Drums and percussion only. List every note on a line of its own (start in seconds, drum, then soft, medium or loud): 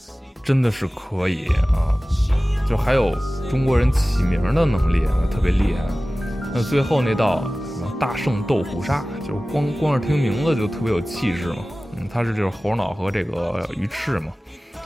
1.49 kick loud
1.49 closed hi-hat medium
1.69 kick medium
1.69 closed hi-hat medium
1.90 closed hi-hat medium
2.11 kick loud
2.11 closed hi-hat medium
2.31 clap loud
2.31 closed hi-hat medium
2.52 closed hi-hat medium
2.72 closed hi-hat medium
2.93 closed hi-hat medium
3.13 closed hi-hat medium
3.34 closed hi-hat medium
3.54 closed hi-hat medium
3.75 kick loud
3.75 closed hi-hat medium
3.96 clap loud
3.96 closed hi-hat medium
4.16 closed hi-hat medium
4.37 closed hi-hat medium
4.57 closed hi-hat medium
4.78 kick loud
4.78 closed hi-hat medium
4.98 kick medium
4.98 closed hi-hat medium
5.19 closed hi-hat medium
5.39 kick medium
5.39 closed hi-hat medium
5.60 clap loud
5.60 closed hi-hat medium
5.81 closed hi-hat medium
6.01 closed hi-hat medium
6.22 closed hi-hat medium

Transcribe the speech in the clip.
真的是可以啊，就还有中国人起名的能力啊，特别厉害。那最后那道。什么大圣豆腐沙，就光光是听名字就特别有气势嘛。嗯，它是就是猴脑和这个鱼翅嘛，